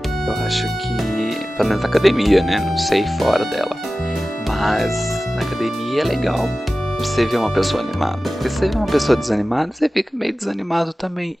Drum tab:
HH |x-x-x-x-x-x-x-|x-x-x-x-x-x-x-|x-x-x-x-x-x-x-|x-x-x---------|
SD |------o-o-----|----o-o-----o-|------o-------|--o---o---oo--|
T2 |--------------|--------------|--------------|--------o-----|
FT |--------------|--------------|--------------|------------o-|
BD |o-------------|o-------------|o-------------|o------------o|

HH |--------------|
SD |o-------------|
T2 |--------------|
FT |--------------|
BD |--------------|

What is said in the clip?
Eu acho que, pelo menos na academia, né? Não sei fora dela. Mas na academia é legal você ver uma pessoa animada. Porque se você vê uma pessoa desanimada, você fica meio desanimado também.